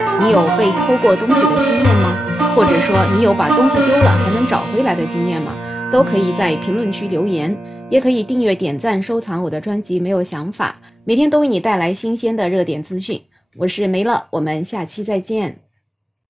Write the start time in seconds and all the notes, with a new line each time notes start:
Already playing: A#2 F3 A#3
0.06 G4
0.19 E4, tabla tin
0.28 F3
0.33 D4
0.46 F4, tabla na
0.61 E4
0.74 D4, tabla tin
0.78 A#3
0.89 A#4
1.02 A#4, tabla na
1.16 A#4
1.28 A#3 D4, tabla te
1.35 C4
1.41 D4
1.56 C4, tabla ke
1.77 A#2 C4
1.84 A#3, tabla na, tabla ge
2.12 A#4
2.26 F3 A#4
2.39 D4, tabla te
2.60 D4
2.67 C4, tabla ke
2.75 A#3
2.94 A#3, tabla na, tabla ge
3.07 A#4
3.25 A#3
3.42 E4
3.48 D4, tabla te
3.63 A#4
3.73 A#2 C4, tabla ke
3.90 A#4
4.01 F3 A#3, tabla na, tabla ge
4.51 A#3
4.99 A#3
5.48 A#2
5.97 F3